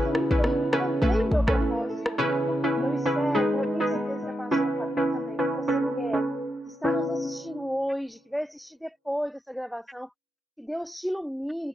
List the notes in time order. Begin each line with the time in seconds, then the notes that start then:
Already playing: C#3 B3 C#4 E4 G#4 B4
0.15 E4, cross-stick
0.31 C#4 E4 B4, kick
0.44 B3, cross-stick
0.73 C#4 E4 G#4 B4, cross-stick
1.02 A3 C#4 A4 B4, kick
1.31 A4, kick
1.47 C#4 A4 B4, kick, cross-stick
1.60 E4
1.90 A4
2.06 cross-stick
2.18 C#3 C#4 E4 G#4 B4
2.48 E4
2.64 C#4 E4 B4
2.77 B3
3.05 C#4 E4 G#4 B4
3.35 G#3 D#4 G#4 B4
3.64 D#4
3.80 D#4 G#4 B4
3.93 B3
4.23 D#4
4.51 C#4 E4 B4
4.97 C#4 E4 B4
5.39 C#4 E4 B4
5.68 C#4 A4 B4
6.13 C#4 A4 B4
6.84 C#4 E4 B4